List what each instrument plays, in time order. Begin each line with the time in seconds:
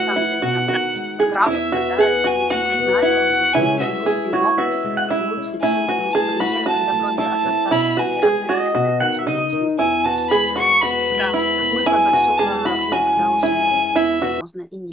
Already playing: steel-string acoustic guitar E3 A3 B3, five-string banjo F#4, fiddle F#5
0.16 five-string banjo E4, steel-string acoustic guitar E4
0.42 steel-string acoustic guitar B2, five-string banjo F#4, fiddle F#5
0.68 steel-string acoustic guitar D#3, five-string banjo F#4
0.95 steel-string acoustic guitar G#3
1.20 steel-string acoustic guitar E4, five-string banjo G#4
1.34 steel-string acoustic guitar F#4
1.46 steel-string acoustic guitar E2, five-string banjo E4
1.51 fiddle E5
1.72 steel-string acoustic guitar E3, five-string banjo F#4
1.98 steel-string acoustic guitar B3, five-string banjo G#4, fiddle F#5
2.24 five-string banjo F#4, steel-string acoustic guitar F#4, fiddle G#5
2.50 steel-string acoustic guitar E4, five-string banjo F#4, fiddle F#5
2.65 steel-string acoustic guitar F#4
2.79 steel-string acoustic guitar B3
3.02 five-string banjo E4, steel-string acoustic guitar F#4, fiddle F#5
3.30 steel-string acoustic guitar F#4
3.53 steel-string acoustic guitar C#3 E3 G#3, five-string banjo E4, fiddle G#5
3.58 steel-string acoustic guitar C#4 E4
3.79 steel-string acoustic guitar E3, five-string banjo F#4, fiddle E5
4.06 steel-string acoustic guitar G#3, five-string banjo G#4
4.33 steel-string acoustic guitar E4, five-string banjo F#4, pedal steel guitar C#5
4.57 steel-string acoustic guitar B3, five-string banjo F#4, pedal steel guitar E5
4.71 steel-string acoustic guitar C#4
4.84 steel-string acoustic guitar G#3
4.97 pedal steel guitar F#5
5.09 five-string banjo E4, steel-string acoustic guitar E4, pedal steel guitar E5
5.37 steel-string acoustic guitar C#4
5.61 steel-string acoustic guitar A2, five-string banjo E4, fiddle G#5
5.88 steel-string acoustic guitar E3, five-string banjo F#4
6.13 steel-string acoustic guitar A3, five-string banjo G#4, fiddle A5
6.40 steel-string acoustic guitar E4, five-string banjo F#4, fiddle B5
6.66 steel-string acoustic guitar C4, five-string banjo F#4, fiddle A5
6.92 steel-string acoustic guitar A3
7.18 five-string banjo E4, steel-string acoustic guitar E4, fiddle A5
7.45 steel-string acoustic guitar C4
7.71 steel-string acoustic guitar B2, five-string banjo E4, fiddle B5
7.97 steel-string acoustic guitar E3, five-string banjo F#4, fiddle G#5
8.23 steel-string acoustic guitar G#3, five-string banjo G#4
8.49 five-string banjo F#4, steel-string acoustic guitar G#4, pedal steel guitar D#5
8.75 steel-string acoustic guitar B2, five-string banjo F#4
9.00 steel-string acoustic guitar D#3, pedal steel guitar F#5
9.19 pedal steel guitar E5
9.26 steel-string acoustic guitar C#3, five-string banjo D#4, pedal steel guitar D#5
9.53 steel-string acoustic guitar D#3
9.78 steel-string acoustic guitar E2, five-string banjo E4, fiddle G#5
10.04 steel-string acoustic guitar E3, five-string banjo F#4, fiddle A5
10.30 steel-string acoustic guitar G#3, five-string banjo G#4, fiddle B5
10.56 five-string banjo F#4, steel-string acoustic guitar G#4, fiddle C#6
10.81 steel-string acoustic guitar B3, five-string banjo F#4, fiddle B5
11.10 steel-string acoustic guitar G#3
11.34 five-string banjo E4, steel-string acoustic guitar G#4, fiddle B5
11.62 steel-string acoustic guitar B3
11.86 steel-string acoustic guitar E2, five-string banjo E4, fiddle G#5
12.13 steel-string acoustic guitar E3, five-string banjo F#4
12.38 steel-string acoustic guitar G#3, five-string banjo G#4, fiddle A5
12.65 steel-string acoustic guitar E4, five-string banjo F#4, fiddle B5
12.91 steel-string acoustic guitar C#4, five-string banjo F#4, fiddle G#5
13.17 steel-string acoustic guitar G#3
13.43 five-string banjo E4, steel-string acoustic guitar E4, fiddle G#5
13.71 steel-string acoustic guitar C#4
13.95 steel-string acoustic guitar E2, five-string banjo E4, fiddle E5
14.22 steel-string acoustic guitar E3, five-string banjo F#4